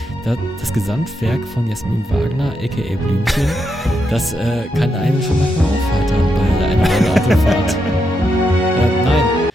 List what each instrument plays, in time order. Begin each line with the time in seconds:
Already playing: french horn section A#3 C#4, violin section A#4 A#5
0.09 double bass section F#1, cello section F#2, viola section A#3
0.38 double bass section F#1, cello section F#2, viola section F#4
0.66 double bass section F#1, cello section F#2, viola section C#4
0.95 double bass section F#1, cello section F#2, viola section A#3
1.24 double bass section F#1, cello section F#2, viola section F#4
1.83 double bass section F#1, cello section F#2, viola section A#3
2.11 double bass section E1, cello section E2, french horn section G#3 B3, viola section G#4, violin section B4, taiko
2.40 double bass section E1, cello section E2, viola section E4
2.70 double bass section E1, cello section E2, viola section B3
2.99 double bass section E1, cello section E2, viola section G#4, violin section G#5
3.42 taiko
3.56 double bass section E1, cello section E2, viola section B3
3.85 double bass section E1, cello section E2, viola section G#4, taiko, cymbal swell
4.14 double bass section E1, cello section E2, viola section E4
4.43 double bass section E1, cello section E2, viola section B3
4.71 double bass section E1, cello section E2, trombone section F#3, french horn section F#4, viola section G#4, flute section F#5, violin section F#5, taiko mid
5.02 taiko mid
5.30 double bass section E1, cello section E2, viola section B3, taiko low
5.59 double bass section F#2, trombone section A#3, cello section C#4, viola section C#4 A#4, french horn section A#4, violin section F#5 A#5, flute section A#5, taiko, sub drop
5.88 trombone section G#3, french horn section G#4, flute section G#5, violin section G#5
6.19 taiko low
6.46 trombone section F#3, cello section D#4, french horn section F#4, violin section F#5, flute section F#5, taiko
6.75 cello section C#4, taiko low
7.04 cello section B3, taiko low
7.33 trombone section D#3, cello section A#3, french horn section D#4, flute section D#5, violin section D#5, taiko
7.62 trombone section C#3, french horn section C#4, violin section C#5, flute section C#5
7.93 taiko low
8.20 trombone section F#3, cello section A#3, french horn section F#4, flute section F#5, violin section F#5, taiko
8.50 cello section C#4, taiko low
8.79 cello section B3, taiko low
9.06 double bass section E2, trombone section A#3, viola section E4 G#4, french horn section A#4, violin section G#5 A#5, flute section A#5, taiko
9.34 trombone section G#3, french horn section G#4, violin section G#5, flute section G#5